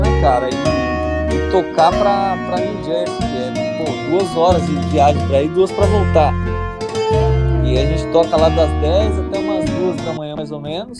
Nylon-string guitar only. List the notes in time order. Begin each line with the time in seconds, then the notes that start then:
0.03 F#4 A#4 C#5
0.66 D#3
1.28 D#4 F#4 A#4
1.92 A#3
2.56 D#4 F#4 A#4
3.22 A#3
3.86 A#4 C#5 F5
4.50 F3
5.14 F4 A#4 C#5
5.81 F3
6.46 F4 A4 C5
7.12 C3
7.75 F4 A4 C5
8.37 D#3
9.00 D#4 F#4 A#4
9.66 A#2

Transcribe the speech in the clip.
né, cara? E, e tocar pra, pra New Jersey, que é, pô, duas horas de viagem pra ir, duas pra voltar. E a gente toca lá das 10 até umas 2 da manhã, mais ou menos.